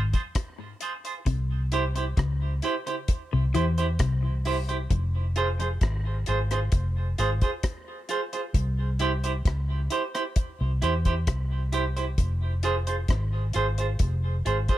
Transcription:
Already playing: G#1
0.14 F4 G#4 C5, kick, closed hi-hat
0.35 kick, cross-stick, closed hi-hat
0.81 F4 G#4 C5, closed hi-hat
1.05 F4 G#4 C5, closed hi-hat
1.26 C2 C3, kick, closed hi-hat
1.72 E4 G4 C5, closed hi-hat
1.96 E4 G4 C5, closed hi-hat
2.17 C#2 C#3, kick, cross-stick, closed hi-hat
2.62 E4 G4 C5, closed hi-hat
2.87 E4 G4 C5, closed hi-hat
3.08 kick, closed hi-hat
3.33 C2 C3
3.54 E2 E3 E4 G4 C5, closed hi-hat
3.78 E4 G4 C5, closed hi-hat
3.99 C2 C3, kick, cross-stick, closed hi-hat
4.45 E4 G4 C5, open hi-hat
4.69 E4 G4 C5, closed hi-hat
4.90 F1 F2, kick, closed hi-hat
5.36 F4 G#4 C5, closed hi-hat
5.60 F4 G#4 C5, closed hi-hat
5.81 G#1, kick, cross-stick, closed hi-hat
6.26 G#1 F4 G#4 C5, closed hi-hat
6.51 F4 G#4 C5, cross-stick, closed hi-hat
6.72 F1, kick, closed hi-hat
7.18 G#1 F4 G#4 C5, closed hi-hat
7.41 F4 G#4 C5, kick, closed hi-hat
7.63 kick, cross-stick, closed hi-hat
8.09 F4 G#4 C5, closed hi-hat
8.33 F4 G#4 C5, closed hi-hat
8.54 C2, kick, closed hi-hat
8.99 E4 G4 C5, closed hi-hat
9.24 E4 G4 C5, closed hi-hat
9.45 C#2, kick, cross-stick, closed hi-hat
9.90 E4 G4 C5, closed hi-hat
10.15 E4 G4 C5, cross-stick, closed hi-hat
10.36 kick, closed hi-hat
10.61 C2
10.82 E2 E4 G4 C5, closed hi-hat
11.05 E4 G4 C5, kick, closed hi-hat
11.27 C2, kick, cross-stick, closed hi-hat
11.72 E4 G4 C5, closed hi-hat
11.97 E4 G4 C5, closed hi-hat
12.18 F1, kick, closed hi-hat
12.63 F4 G#4 C5, closed hi-hat
12.87 F4 G#4 C5, closed hi-hat
13.08 G#1, kick, cross-stick, closed hi-hat
13.53 G#1 F4 G#4 C5, closed hi-hat
13.78 F4 G#4 C5, closed hi-hat
13.99 F1, kick, closed hi-hat
14.45 G#1 F4 G#4 C5, closed hi-hat
14.68 F4 G#4 C5, kick, closed hi-hat

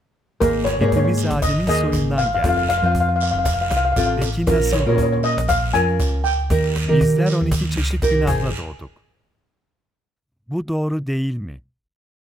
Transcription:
0.40 G#1 A#3 D#4 G#4 A#4, cajon bass, long guiro
0.65 C#5, cajon slap
0.74 C#5
0.80 G#2 A#3 D#4 G#4 C#5, cajon slap
0.89 C#5, cajon bass
0.97 C#5
1.04 C#5
1.17 cajon slap, short guiro
1.31 G#1, cajon slap
1.42 D#5, cajon bass, short guiro, long guiro
1.67 D#2 A#3 D#4 G#4 D#5, cajon slap
1.81 cajon slap
1.92 G#1, cajon bass, short guiro
2.18 F5, cajon slap, short guiro
2.26 F5
2.32 F5, cajon slap
2.42 F1 C4 F4 A4 F5, cajon bass, long guiro
2.49 F5
2.57 F5
2.69 F5, cajon slap
2.78 F5
2.82 F2 C4 F4 C5 F5, cajon slap
2.92 F5, cajon bass
3.00 F5
3.09 F5
3.16 F5
3.20 F5, cajon slap, short guiro
3.31 F1 F5, cajon slap
3.39 F5
3.44 F5, cajon bass, short guiro, long guiro
3.54 F5
3.61 F5
3.70 C2 F5, cajon slap
3.77 F5
3.84 F5, cajon slap
3.92 F5
3.96 A1 C4 F4 A4 F5, cajon bass, short guiro
4.06 F5
4.22 cajon slap, short guiro
4.36 cajon slap
4.47 A#1 C#4 F4 A#4, cajon bass, long guiro
4.72 C#5, cajon slap
4.80 C#5
4.86 A#2 C#4 F4 A#4 C#5, cajon slap
4.96 C#5, cajon bass
5.03 C#5
5.12 C#5
5.23 D#5, cajon slap, short guiro
5.37 A#1, cajon slap
5.48 F5, cajon bass, short guiro, long guiro
5.73 F2 C#4 F4 A#4 G#5, cajon slap
5.88 cajon slap
6.00 C#2, cajon bass, short guiro
6.24 G5, cajon slap, short guiro
6.38 cajon slap
6.50 D#2 D#4 G4 A#4, cajon bass, long guiro
6.76 cajon slap
6.88 D#3 D#4 G4 A#4, cajon slap
7.01 cajon bass
7.26 cajon slap, short guiro
7.40 D#2, cajon slap
7.51 cajon bass, cajon slap, short guiro, long guiro
7.77 C#2, cajon slap
7.90 cajon slap
8.02 C2 D#4 G4 A#4, cajon bass, cajon slap, short guiro
8.27 G#1 D#4 G#4 C5 G#5, cajon bass, long guiro

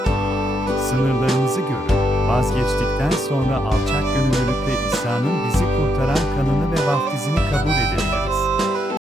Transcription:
Already playing: B5
0.05 G1 G2 D3 A3 B3 D4 G4 A4 G5 D6, kick, closed hi-hat
0.67 A3 B3 D4 G4 B4, closed hi-hat
0.97 A3 B3 D4 G4
1.27 A3 B3 D4 G4, snare, closed hi-hat
1.89 G1 G2 D3 A3 B3 D4 G4 A4 D6, kick, closed hi-hat
2.49 A3 B3 D4 B4, closed hi-hat
2.53 G4
3.10 A3 B3 D4 G4, snare, closed hi-hat
3.41 A1 A3 B3 D4 G4
3.57 G1
3.71 G1 G2 D3 G3 B3 D4 G4 D5 B5 D6, kick, ride
3.87 E5
4.04 D5
4.32 G3 B3 D4 G4 B4, snare, ride
4.48 D5
4.63 D5
4.92 G3 B3 D4 G4 B4, snare, ride
5.08 B4
5.24 G3 B3 D4 G4 A4
5.53 G1 G2 D3 G3 B3 D4 G4, kick, ride
6.01 B4
6.14 G3 B3 D4 G4, snare, ride
6.45 G3 B3 D4 G4
6.76 G3 B3 D4 G4 B4, snare, ride
6.92 C5
7.07 D5
7.36 G1 G2 E3 G3 B3 E4 G4 E5 E6, kick, ride
7.53 F#5
7.67 G5
7.97 G3 E4 G4 E5, snare, ride
8.13 D5
8.28 C5
8.58 G3 B3 E4 G4, snare, ride
8.74 B4
8.89 G3 B3 E4 G4 A4

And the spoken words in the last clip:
Sınırlarımızı görüp, vazgeçtikten sonra alçak gönüllülükle İsa'nın bizi kurtaran kanını ve vaftizini kabul edebiliriz.